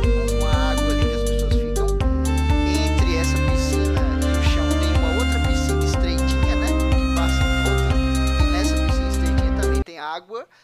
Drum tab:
HH |x-xxx-xxx-xxx-xx|x-xxx-xxx-xxx-xx|x-xxx-xxx-xxx-xx|x-xxx-xxx-xxx-xx|
BD |o---o---o---o---|o---o---o---o---|o---o---o---o---|o---o---o---o---|

HH |x-xxx-xxx-xxx-xx|
BD |o---o---o---o---|